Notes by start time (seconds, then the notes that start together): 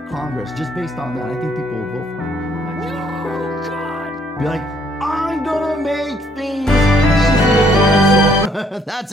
Already playing: E3 B3 D4 G4 B4 E5
0.10 B1 B2 F#4 F#5
0.47 D#4 A4
0.81 F#4 B4
1.15 F#3 F#4 B4
1.51 D#4
1.85 F#3
2.19 E2 E3 D4 A4 F#5
2.54 D4 E4
2.89 E4
3.25 B3 G4 B4 E5
3.62 D4
3.99 B3
4.36 D2 D3 D4 A4 A5
4.76 D4
5.52 A3 G4 D5
5.91 D4
6.30 A3
6.67 G1 G2 D3 D4 G4 B4 D5 D6, concert bass drum, crash
7.01 D3 E3 D4 E4 E5 E6
7.36 F#3 A3 F#4 A4 B4 F#5 F#6
7.74 G3 G4 B4 D5 G5 G6
8.11 B4 D5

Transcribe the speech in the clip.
Congress just based on that. I think people would vote for me. No, God! Be like, I'm gonna make things easy to cancel. That's